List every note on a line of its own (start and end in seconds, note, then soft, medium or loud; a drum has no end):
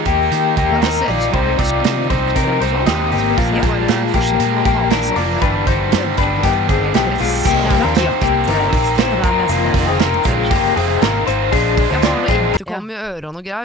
0.05 0.28 D#2 medium
0.05 0.55 A#3 soft
0.05 0.29 A#3 soft
0.05 0.30 D#4 medium
0.05 0.30 G4 medium
0.05 0.54 G4 medium
0.05 kick medium
0.05 closed hi-hat medium
0.30 0.57 D#3 medium
0.30 0.59 D#3 medium
0.30 0.56 A#3 medium
0.30 0.56 D#4 medium
0.30 0.55 G4 medium
0.30 snare soft
0.30 closed hi-hat medium
0.56 1.01 D#2 medium
0.56 0.81 A#3 soft
0.56 0.83 A#3 medium
0.56 0.81 D#4 soft
0.56 0.82 G4 medium
0.56 kick medium
0.56 closed hi-hat medium
0.81 1.08 D#3 medium
0.81 1.07 A#3 medium
0.81 1.06 D#4 loud
0.81 1.09 D#4 medium
0.81 1.05 G4 medium
0.81 1.08 A#4 medium
0.81 snare loud
0.81 closed hi-hat medium
1.06 1.30 A#1 medium
1.06 1.33 A#3 soft
1.06 1.32 D#4 soft
1.06 1.34 F4 medium
1.06 1.32 G4 soft
1.06 1.34 D5 medium
1.06 open hi-hat medium
1.32 1.55 C2 loud
1.32 1.59 C3 medium
1.32 1.59 D#3 medium
1.32 1.59 C4 medium
1.32 1.58 D#4 medium
1.32 1.60 D#4 medium
1.32 1.57 G4 loud
1.32 1.59 C5 medium
1.32 kick medium
1.32 closed hi-hat medium
1.58 1.81 C2 medium
1.58 1.83 C4 soft
1.58 1.83 D#4 soft
1.58 2.08 F4 medium
1.58 1.83 G4 medium
1.58 2.07 D5 medium
1.58 kick medium
1.58 closed hi-hat medium
1.83 2.10 C3 medium
1.83 2.12 C3 medium
1.83 2.10 D#3 medium
1.83 2.09 C4 medium
1.83 2.09 D#4 medium
1.83 2.08 G4 medium
1.83 snare loud
1.83 closed hi-hat medium
2.09 2.32 C2 medium
2.09 2.34 C4 soft
2.09 2.34 D#4 medium
2.09 2.35 D#4 medium
2.09 2.35 G4 medium
2.09 2.36 C5 medium
2.09 kick medium
2.09 closed hi-hat medium
2.34 2.58 C3 loud
2.34 2.61 D#3 medium
2.34 2.61 C4 medium
2.34 2.60 D#4 medium
2.34 2.61 D#4 medium
2.34 2.59 G4 medium
2.34 2.61 A#4 medium
2.34 kick medium
2.34 closed hi-hat medium
2.60 2.83 C2 medium
2.60 2.85 C4 soft
2.60 2.85 D#4 medium
2.60 2.87 D#4 soft
2.60 2.85 G4 medium
2.60 2.86 C5 medium
2.60 closed hi-hat medium
2.85 3.13 D#2 medium
2.85 3.12 C3 medium
2.85 3.12 D#3 medium
2.85 3.12 C4 medium
2.85 3.11 D#4 loud
2.85 3.10 G4 loud
2.85 3.11 G4 medium
2.85 3.12 D#5 medium
2.85 snare loud
2.85 closed hi-hat medium
3.11 3.34 G#1 medium
3.11 3.37 A#3 medium
3.11 3.37 C4 soft
3.11 3.37 D#4 soft
3.11 3.37 G4 medium
3.11 3.38 G4 medium
3.11 open hi-hat medium
3.37 3.60 A#1 loud
3.37 3.63 A#2 medium
3.37 3.63 F3 medium
3.37 3.63 A#3 loud
3.37 3.64 A#3 medium
3.37 3.62 D4 medium
3.37 3.62 F4 medium
3.37 3.61 A#4 loud
3.37 kick loud
3.37 closed hi-hat medium
3.62 3.85 A#1 medium
3.62 4.12 G#3 soft
3.62 3.87 A#3 soft
3.62 3.88 D4 medium
3.62 4.11 F4 medium
3.62 3.88 A#4 medium
3.62 kick medium
3.62 closed hi-hat medium
3.88 4.14 A#2 medium
3.88 4.11 A#2 loud
3.88 4.14 F3 medium
3.88 4.14 A#3 medium
3.88 4.13 D4 medium
3.88 4.12 A#4 medium
3.88 snare medium
3.88 closed hi-hat medium
4.14 4.36 A#1 medium
4.14 4.63 A#3 medium
4.14 4.39 A#3 soft
4.14 4.39 D4 medium
4.14 4.63 G4 medium
4.14 4.40 A#4 medium
4.14 kick medium
4.14 closed hi-hat medium
4.39 4.62 A#2 loud
4.39 4.65 F3 medium
4.39 4.66 A#3 medium
4.39 4.65 D4 medium
4.39 4.64 A#4 medium
4.39 closed hi-hat medium
4.65 5.09 A#1 medium
4.65 4.91 A#3 medium
4.65 4.91 A#3 soft
4.65 4.91 D4 soft
4.65 4.90 G4 medium
4.65 4.91 A#4 medium
4.65 kick medium
4.65 closed hi-hat medium
4.91 5.17 A#2 medium
4.91 5.17 F3 medium
4.91 5.17 A#3 medium
4.91 5.17 D4 medium
4.91 5.16 D4 loud
4.91 5.16 A#4 medium
4.91 5.15 A#4 loud
4.91 snare medium
4.91 closed hi-hat medium
5.16 5.38 F1 medium
5.16 5.42 A#3 soft
5.16 5.41 D4 medium
5.16 5.42 F4 medium
5.16 5.42 A#4 medium
5.16 5.41 D5 medium
5.16 open hi-hat medium
5.41 5.63 G1 medium
5.41 5.67 G2 medium
5.41 5.67 D3 medium
5.41 5.67 G3 medium
5.41 5.67 B3 medium
5.41 5.66 D4 loud
5.41 5.67 D4 medium
5.41 5.65 G4 medium
5.41 5.67 B4 loud
5.41 kick loud
5.41 closed hi-hat medium
5.67 5.94 G1 loud
5.67 5.91 G3 medium
5.67 5.91 B3 medium
5.67 5.92 D4 medium
5.67 6.16 D#4 medium
5.67 5.92 G4 medium
5.67 6.15 C5 medium
5.67 kick medium
5.67 closed hi-hat medium
5.92 6.18 G2 medium
5.92 6.14 G2 loud
5.92 6.18 D3 medium
5.92 6.18 G3 medium
5.92 6.18 B3 medium
5.92 6.17 D4 medium
5.92 6.17 G4 medium
5.92 snare loud
5.92 closed hi-hat medium
6.17 6.40 G1 medium
6.17 6.42 G3 soft
6.17 6.42 B3 soft
6.17 6.43 D4 medium
6.17 6.44 D4 medium
6.17 6.43 G4 medium
6.17 6.44 B4 medium
6.17 kick medium
6.17 closed hi-hat medium
6.43 6.65 G2 loud
6.43 6.69 G3 medium
6.43 6.68 B3 medium
6.43 6.70 B3 medium
6.43 6.68 D4 medium
6.43 6.69 G4 medium
6.43 6.67 G4 medium
6.43 kick medium
6.43 closed hi-hat medium
6.68 6.91 G1 medium
6.68 6.93 G3 soft
6.68 6.93 B3 soft
6.68 6.95 C4 soft
6.68 6.94 D4 medium
6.68 6.94 G4 medium
6.68 6.95 G#4 medium
6.68 kick medium
6.68 closed hi-hat medium
6.94 7.16 B1 medium
6.94 7.20 G2 loud
6.94 7.20 D3 medium
6.94 7.20 G3 medium
6.94 7.19 B3 loud
6.94 7.21 B3 medium
6.94 7.19 D4 loud
6.94 7.18 G4 loud
6.94 7.20 G4 medium
6.94 snare loud
6.94 closed hi-hat medium
7.19 7.42 B1 loud
7.19 7.45 G3 soft
7.19 7.46 G#3 medium
7.19 7.45 B3 soft
7.19 7.46 D4 soft
7.19 7.45 F4 medium
7.19 7.45 G4 medium
7.19 open hi-hat medium
7.45 7.78 C2 loud
7.45 7.71 C3 medium
7.45 7.71 D#3 medium
7.45 7.71 A#3 medium
7.45 7.82 A#3 medium
7.45 7.70 C4 medium
7.45 7.82 G4 loud
7.45 7.69 G4 medium
7.45 kick loud
7.45 crash medium
7.70 7.96 A#3 soft
7.70 7.96 C4 medium
7.70 7.96 G4 medium
7.70 kick loud
7.70 hi-hat pedal medium
7.70 open hi-hat medium
7.83 8.06 D#2 medium
7.83 7.97 D4 medium
7.83 7.96 A#4 medium
7.96 8.22 D#3 medium
7.96 8.22 A#3 medium
7.96 8.22 C4 medium
7.96 8.22 D#4 medium
7.96 8.21 G4 medium
7.96 8.22 C5 medium
7.96 snare loud
7.96 hi-hat pedal medium
7.96 open hi-hat medium
8.21 8.43 C2 medium
8.21 8.48 A#3 medium
8.21 8.47 A#3 medium
8.21 8.48 C4 medium
8.21 8.47 G4 medium
8.21 8.48 G4 medium
8.21 kick medium
8.21 hi-hat pedal medium
8.21 open hi-hat medium
8.47 8.69 G1 loud
8.47 8.73 C3 medium
8.47 8.73 D#3 medium
8.47 8.73 A#3 medium
8.47 8.73 C4 medium
8.47 8.96 D#4 medium
8.47 8.72 G4 medium
8.47 8.95 A#4 medium
8.47 hi-hat pedal medium
8.47 open hi-hat medium
8.73 9.24 A#1 medium
8.73 8.97 A#3 soft
8.73 8.98 C4 medium
8.73 8.98 G4 medium
8.73 kick medium
8.73 hi-hat pedal medium
8.73 open hi-hat medium
8.98 9.24 D#3 medium
8.98 9.24 A#3 medium
8.98 9.23 C4 medium
8.98 9.23 D#4 medium
8.98 9.23 G4 medium
8.98 9.23 C5 medium
8.98 snare loud
8.98 hi-hat pedal medium
8.98 open hi-hat medium
9.23 9.45 F1 loud
9.23 9.48 D#3 soft
9.23 9.48 A#3 soft
9.23 9.48 C4 medium
9.23 9.49 D#4 medium
9.23 9.49 F4 medium
9.23 9.49 A#4 medium
9.23 kick loud
9.23 hi-hat pedal medium
9.23 open hi-hat medium
9.49 9.71 F1 loud
9.49 9.74 F2 medium
9.49 9.74 C3 medium
9.49 9.74 D#3 medium
9.49 9.73 A#3 loud
9.49 9.85 A#3 medium
9.49 9.73 C4 medium
9.49 9.85 F4 medium
9.49 9.72 F4 loud
9.49 hi-hat pedal medium
9.49 open hi-hat medium
9.73 10.18 F1 loud
9.73 9.98 D#3 soft
9.73 9.98 A#3 medium
9.73 9.99 C4 medium
9.73 9.99 F4 medium
9.73 kick medium
9.73 hi-hat pedal medium
9.73 open hi-hat medium
9.87 10.00 C4 medium
9.87 9.99 G#4 medium
9.99 10.25 D#3 medium
9.99 10.25 A#3 medium
9.99 10.24 C4 medium
9.99 10.25 D#4 medium
9.99 10.24 F4 medium
9.99 10.25 A#4 medium
9.99 snare loud
9.99 hi-hat pedal medium
9.99 open hi-hat medium
10.25 10.51 A#1 medium
10.25 10.50 D#3 soft
10.25 10.51 G#3 medium
10.25 10.50 A#3 soft
10.25 10.50 C4 medium
10.25 10.51 F4 medium
10.25 kick medium
10.25 hi-hat pedal medium
10.25 open hi-hat medium
10.50 10.73 G1 loud
10.50 10.76 F2 medium
10.50 10.76 C3 medium
10.50 10.76 D#3 medium
10.50 10.76 A#3 medium
10.50 10.75 C4 medium
10.50 10.75 F4 medium
10.50 10.76 G4 medium
10.50 kick medium
10.50 snare soft
10.50 hi-hat pedal medium
10.50 open hi-hat loud
10.76 10.98 F1 medium
10.76 11.01 D#3 soft
10.76 11.01 A#3 medium
10.76 11.02 C4 medium
10.76 11.02 F4 medium
10.76 11.02 G#4 medium
10.76 hi-hat pedal medium
10.76 open hi-hat medium
11.02 11.23 G#1 medium
11.02 11.27 D#3 medium
11.02 11.27 A#3 medium
11.02 11.27 C4 medium
11.02 11.27 D#4 medium
11.02 11.26 F4 medium
11.02 11.26 A#4 medium
11.02 snare loud
11.02 hi-hat pedal medium
11.02 open hi-hat medium
11.27 11.49 G#1 medium
11.27 11.52 D#3 soft
11.27 11.52 A#3 medium
11.27 11.53 C4 medium
11.27 11.53 D#4 medium
11.27 11.52 F4 medium
11.27 11.52 C5 medium
11.27 hi-hat pedal medium
11.27 open hi-hat medium
11.52 11.85 A#1 loud
11.52 11.78 A#2 medium
11.52 11.78 F3 medium
11.52 11.78 G#3 loud
11.52 11.89 D4 medium
11.52 11.77 D4 medium
11.52 11.76 F4 loud
11.52 11.88 G#4 loud
11.52 kick medium
11.52 hi-hat pedal medium
11.52 open hi-hat medium
11.77 12.02 G#3 medium
11.77 12.02 D4 medium
11.77 12.03 F4 medium
11.77 kick medium
11.77 hi-hat pedal medium
11.77 open hi-hat medium
11.90 12.12 D2 medium
11.90 12.03 D#4 medium
11.90 12.03 C5 medium
12.02 12.28 F3 medium
12.02 12.29 G#3 medium
12.02 12.28 D4 medium
12.02 12.29 F4 medium
12.02 12.27 F4 medium
12.02 12.29 D5 medium
12.02 snare loud
12.02 hi-hat pedal medium
12.02 open hi-hat medium
12.28 12.50 A#1 medium
12.28 12.52 G#3 soft
12.28 12.54 C4 medium
12.28 12.53 D4 medium
12.28 12.53 F4 medium
12.28 12.54 G#4 medium
12.28 kick medium
12.28 hi-hat pedal medium
12.28 open hi-hat medium
12.53 12.57 A#2 medium
12.53 12.57 F3 medium
12.53 12.57 G#3 medium
12.53 snare soft
12.53 hi-hat pedal medium
12.53 open hi-hat medium